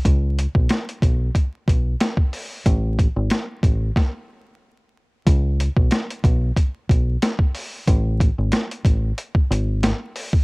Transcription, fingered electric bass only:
X:1
M:4/4
L:1/16
Q:"Swing 16ths" 1/4=92
K:Bmix
V:1 name="Fingered electric bass" clef=bass
C,,3 B,,, z2 B,,,2 z2 B,,,2 z4 | A,,,3 G,,, z2 A,,,2 z8 | C,,3 B,,, z2 B,,,2 z2 B,,,2 z4 | A,,,3 G,,, z2 A,,,2 z2 G,,,3 z3 |]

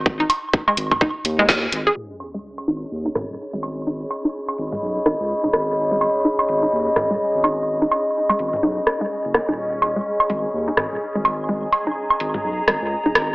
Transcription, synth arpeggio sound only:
X:1
M:4/4
L:1/16
Q:"Swing 16ths" 1/4=126
K:G#m
V:1 name="Synth arpeggio sound"
z D z3 G, z2 D z2 G, z3 G | z3 G, z2 D z2 D z3 G, z2 | D z2 D z3 G, z2 D z2 D z2 | z G, z2 D z2 D z3 G, z2 D z |
z D z3 G, z2 D z2 G, z2 B, D | z3 G, z2 G, z2 D z3 G, z2 | G, z2 D z3 G, z2 G, z2 D z2 |]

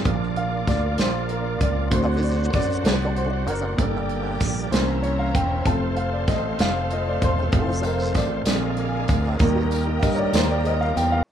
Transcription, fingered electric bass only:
X:1
M:6/8
L:1/8
Q:3/8=64
K:Bb
V:1 name="Fingered electric bass" clef=bass
B,,,2 D,, B,,,2 _D,, | D,,2 ^F,, C,,2 ^F,,, | G,,,2 B,,, C,,2 =E,,, | F,,,2 A,,, F,,,2 =E,,, |
F,,,2 A,,, B,,,2 D,, | E,,2 G,, E,,2 =E,, |]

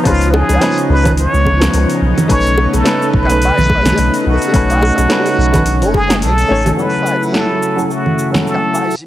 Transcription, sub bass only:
X:1
M:4/4
L:1/16
Q:"Swing 16ths" 1/4=107
K:F#dor
V:1 name="Sub bass" clef=bass
C,,3 C,, z2 C,,3 C,,3 C,, z B,,, z | B,,,3 B,,, z2 B,,,3 B,,,3 B,,, z B,,, z | B,,,3 B,,, z2 B,,,3 F,,,3 B,,, z A,,, z | z16 |]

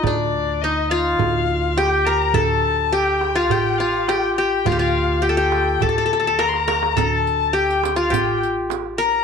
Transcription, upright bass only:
X:1
M:4/4
L:1/8
Q:1/4=104
K:none
V:1 name="Upright bass" clef=bass
D,,4 D,,4 | D,,4 A,,,4 | D,,4 D,,4 | D,,4 A,,,4 |]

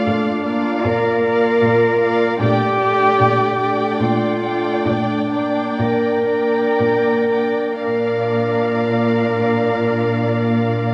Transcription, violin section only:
X:1
M:3/4
L:1/8
Q:1/4=68
K:Bb
V:1 name="Violin section"
[df] [df]2 [df]2 [df] | [dg] [dg]2 [dg]2 [dg]- | [dg] [dg]2 [dg]2 [dg] | [df]6 |]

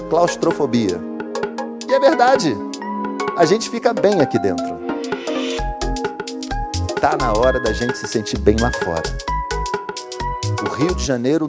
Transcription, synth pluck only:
X:1
M:4/4
L:1/16
Q:"Swing 16ths" 1/4=130
K:Fm
V:1 name="Synth pluck"
z16 | _c'2 c'2 z4 c'2 z d'3 z2 | z3 g g f2 f2 z4 e3 | a2 a2 z4 a2 z4 c'2 |
a'2 a' a' z6 a'6 | _c'2 c'2 z4 c'2 z d'3 z2 |]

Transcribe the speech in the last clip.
claustrofobia. E é verdade a gente fica bem aqui dentro. Está na hora da gente se sentir bem lá fora. O Rio de Janeiro